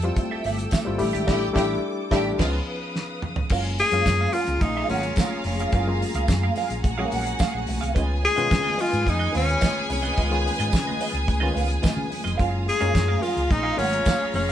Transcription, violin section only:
0, 0, Header, 1, 2, 480
1, 0, Start_track
1, 0, Tempo, 555556
1, 1112, Time_signature, 4, 2, 24, 8
1, 12537, End_track
2, 0, Start_track
2, 0, Title_t, "Violin section"
2, 0, Program_c, 0, 48
2, 0, Note_on_c, 0, 69, 87
2, 0, Note_on_c, 0, 81, 107
2, 603, Note_off_c, 0, 81, 0
2, 604, Note_off_c, 0, 69, 0
2, 871, Note_on_c, 0, 67, 82
2, 871, Note_on_c, 0, 79, 93
2, 1101, Note_off_c, 0, 79, 0
2, 1103, Note_off_c, 0, 67, 0
2, 1111, Note_on_c, 0, 79, 107
2, 1113, Note_on_c, 0, 67, 105
2, 1275, Note_off_c, 0, 79, 0
2, 1276, Note_off_c, 0, 67, 0
2, 1345, Note_on_c, 0, 67, 88
2, 1345, Note_on_c, 0, 79, 108
2, 1511, Note_off_c, 0, 67, 0
2, 1511, Note_off_c, 0, 79, 0
2, 1838, Note_on_c, 0, 67, 102
2, 1841, Note_on_c, 0, 79, 103
2, 1998, Note_off_c, 0, 67, 0
2, 2000, Note_off_c, 0, 79, 0
2, 2060, Note_on_c, 0, 65, 101
2, 2061, Note_on_c, 0, 77, 93
2, 2228, Note_off_c, 0, 65, 0
2, 2229, Note_off_c, 0, 77, 0
2, 3040, Note_on_c, 0, 65, 97
2, 3044, Note_on_c, 0, 77, 102
2, 5881, Note_off_c, 0, 65, 0
2, 5883, Note_off_c, 0, 77, 0
2, 5912, Note_on_c, 0, 66, 91
2, 5916, Note_on_c, 0, 78, 105
2, 6852, Note_off_c, 0, 66, 0
2, 6854, Note_off_c, 0, 78, 0
2, 6870, Note_on_c, 0, 68, 107
2, 6873, Note_on_c, 0, 80, 110
2, 10676, Note_off_c, 0, 68, 0
2, 10677, Note_off_c, 0, 80, 0
2, 10713, Note_on_c, 0, 77, 102
2, 10717, Note_on_c, 0, 65, 95
2, 12537, Note_off_c, 0, 65, 0
2, 12537, Note_off_c, 0, 77, 0
2, 12537, End_track
0, 0, End_of_file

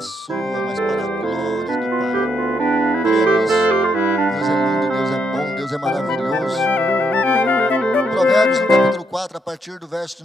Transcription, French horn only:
0, 0, Header, 1, 2, 480
1, 0, Start_track
1, 0, Key_signature, 0, "major"
1, 0, Tempo, 466200
1, 310, Time_signature, 3, 2, 24, 8
1, 1265, Tempo, 452148
1, 4145, Tempo, 478088
1, 6065, Tempo, 461894
1, 7985, Tempo, 488599
1, 10430, End_track
2, 0, Start_track
2, 0, Title_t, "French horn"
2, 0, Program_c, 0, 60
2, 304, Note_on_c, 0, 55, 55
2, 1258, Note_on_c, 0, 57, 54
2, 1274, Note_off_c, 0, 55, 0
2, 1742, Note_off_c, 0, 57, 0
2, 1748, Note_on_c, 0, 59, 73
2, 2692, Note_off_c, 0, 59, 0
2, 2712, Note_on_c, 0, 59, 75
2, 3188, Note_on_c, 0, 57, 80
2, 3204, Note_off_c, 0, 59, 0
2, 3657, Note_off_c, 0, 57, 0
2, 3664, Note_on_c, 0, 57, 77
2, 4146, Note_on_c, 0, 55, 70
2, 4161, Note_off_c, 0, 57, 0
2, 4609, Note_off_c, 0, 55, 0
2, 4615, Note_on_c, 0, 55, 71
2, 5090, Note_off_c, 0, 55, 0
2, 5096, Note_on_c, 0, 55, 68
2, 5809, Note_off_c, 0, 55, 0
2, 6053, Note_on_c, 0, 52, 74
2, 6181, Note_on_c, 0, 55, 73
2, 6196, Note_off_c, 0, 52, 0
2, 6297, Note_on_c, 0, 52, 71
2, 6312, Note_off_c, 0, 55, 0
2, 6415, Note_on_c, 0, 55, 54
2, 6431, Note_off_c, 0, 52, 0
2, 6534, Note_off_c, 0, 55, 0
2, 6540, Note_on_c, 0, 52, 58
2, 6656, Note_on_c, 0, 55, 59
2, 6671, Note_off_c, 0, 52, 0
2, 6773, Note_on_c, 0, 52, 62
2, 6789, Note_off_c, 0, 55, 0
2, 6900, Note_on_c, 0, 55, 67
2, 6915, Note_off_c, 0, 52, 0
2, 7007, Note_off_c, 0, 55, 0
2, 7013, Note_on_c, 0, 52, 67
2, 7130, Note_on_c, 0, 55, 67
2, 7146, Note_off_c, 0, 52, 0
2, 7248, Note_on_c, 0, 52, 69
2, 7263, Note_off_c, 0, 55, 0
2, 7374, Note_on_c, 0, 55, 75
2, 7389, Note_off_c, 0, 52, 0
2, 7491, Note_off_c, 0, 55, 0
2, 7497, Note_on_c, 0, 60, 92
2, 7620, Note_on_c, 0, 57, 82
2, 7636, Note_off_c, 0, 60, 0
2, 7733, Note_on_c, 0, 60, 83
2, 7749, Note_off_c, 0, 57, 0
2, 7852, Note_on_c, 0, 57, 67
2, 7868, Note_off_c, 0, 60, 0
2, 7971, Note_off_c, 0, 57, 0
2, 7977, Note_on_c, 0, 60, 80
2, 8097, Note_on_c, 0, 57, 82
2, 8112, Note_off_c, 0, 60, 0
2, 8216, Note_on_c, 0, 60, 84
2, 8230, Note_off_c, 0, 57, 0
2, 8332, Note_on_c, 0, 57, 87
2, 8346, Note_off_c, 0, 60, 0
2, 8457, Note_off_c, 0, 57, 0
2, 8462, Note_on_c, 0, 60, 83
2, 8584, Note_on_c, 0, 57, 83
2, 8598, Note_off_c, 0, 60, 0
2, 8712, Note_on_c, 0, 60, 76
2, 8727, Note_off_c, 0, 57, 0
2, 8834, Note_on_c, 0, 57, 68
2, 8849, Note_off_c, 0, 60, 0
2, 8947, Note_off_c, 0, 57, 0
2, 8953, Note_on_c, 0, 55, 104
2, 9154, Note_off_c, 0, 55, 0
2, 10430, End_track
0, 0, End_of_file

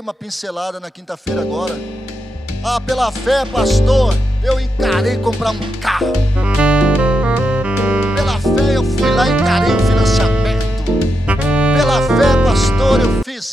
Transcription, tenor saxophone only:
0, 0, Header, 1, 2, 480
1, 0, Start_track
1, 0, Tempo, 406229
1, 1501, Time_signature, 3, 2, 24, 8
1, 15629, End_track
2, 0, Start_track
2, 0, Title_t, "Tenor saxophone"
2, 0, Program_c, 0, 66
2, 7509, Note_on_c, 0, 54, 54
2, 7601, Note_on_c, 0, 55, 74
2, 7619, Note_off_c, 0, 54, 0
2, 7760, Note_off_c, 0, 55, 0
2, 7771, Note_on_c, 0, 62, 88
2, 8205, Note_off_c, 0, 62, 0
2, 8250, Note_on_c, 0, 60, 78
2, 8548, Note_on_c, 0, 58, 78
2, 8566, Note_off_c, 0, 60, 0
2, 8729, Note_on_c, 0, 60, 84
2, 8747, Note_off_c, 0, 58, 0
2, 9019, Note_off_c, 0, 60, 0
2, 9026, Note_on_c, 0, 55, 74
2, 9931, Note_off_c, 0, 55, 0
2, 10663, Note_on_c, 0, 60, 78
2, 10961, Note_on_c, 0, 62, 79
2, 10979, Note_off_c, 0, 60, 0
2, 11134, Note_on_c, 0, 65, 83
2, 11152, Note_off_c, 0, 62, 0
2, 11425, Note_off_c, 0, 65, 0
2, 11445, Note_on_c, 0, 57, 81
2, 12818, Note_off_c, 0, 57, 0
2, 13333, Note_on_c, 0, 55, 77
2, 13383, Note_off_c, 0, 55, 0
2, 13457, Note_on_c, 0, 61, 65
2, 13507, Note_on_c, 0, 62, 88
2, 13525, Note_off_c, 0, 61, 0
2, 13980, Note_on_c, 0, 60, 80
2, 13998, Note_off_c, 0, 62, 0
2, 14275, Note_off_c, 0, 60, 0
2, 14282, Note_on_c, 0, 58, 77
2, 14442, Note_off_c, 0, 58, 0
2, 14449, Note_on_c, 0, 60, 87
2, 14763, Note_on_c, 0, 55, 73
2, 14780, Note_off_c, 0, 60, 0
2, 15629, Note_off_c, 0, 55, 0
2, 15629, End_track
0, 0, End_of_file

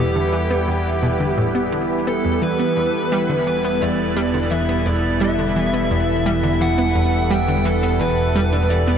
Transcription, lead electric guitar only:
0, 0, Header, 1, 2, 480
1, 0, Start_track
1, 0, Key_signature, 1, "minor"
1, 0, Tempo, 697674
1, 1668, Time_signature, 4, 2, 24, 8
1, 6177, End_track
2, 0, Start_track
2, 0, Title_t, "Lead electric guitar"
2, 0, Program_c, 0, 29
2, 0, Note_on_c, 0, 67, 83
2, 1161, Note_off_c, 0, 67, 0
2, 1432, Note_on_c, 0, 69, 81
2, 1668, Note_off_c, 0, 69, 0
2, 1670, Note_on_c, 0, 71, 86
2, 2381, Note_off_c, 0, 71, 0
2, 2389, Note_on_c, 0, 71, 86
2, 2628, Note_on_c, 0, 74, 92
2, 2636, Note_off_c, 0, 71, 0
2, 3104, Note_off_c, 0, 74, 0
2, 3107, Note_on_c, 0, 76, 94
2, 3346, Note_off_c, 0, 76, 0
2, 3349, Note_on_c, 0, 74, 96
2, 3584, Note_off_c, 0, 74, 0
2, 3586, Note_on_c, 0, 76, 101
2, 4301, Note_off_c, 0, 76, 0
2, 4310, Note_on_c, 0, 76, 100
2, 4551, Note_on_c, 0, 78, 105
2, 4556, Note_off_c, 0, 76, 0
2, 5027, Note_off_c, 0, 78, 0
2, 5029, Note_on_c, 0, 79, 102
2, 5268, Note_on_c, 0, 69, 93
2, 5276, Note_off_c, 0, 79, 0
2, 5505, Note_off_c, 0, 69, 0
2, 5507, Note_on_c, 0, 71, 102
2, 5985, Note_on_c, 0, 74, 97
2, 6002, Note_off_c, 0, 71, 0
2, 6177, Note_off_c, 0, 74, 0
2, 6177, End_track
0, 0, End_of_file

